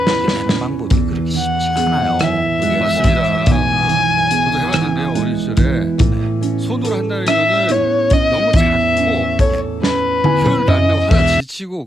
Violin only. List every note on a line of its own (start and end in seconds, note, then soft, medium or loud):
0.00 0.56 B4 medium
1.37 2.25 F#5 medium
2.24 3.52 E5 medium
3.51 5.17 G#5 medium
7.29 7.73 E5 medium
7.72 8.14 C#5 medium
8.12 8.57 D#5 medium
8.55 9.40 E5 medium
9.40 9.59 C#5 medium
9.83 10.70 B4 medium
10.68 11.11 D#5 medium
11.11 11.40 E5 medium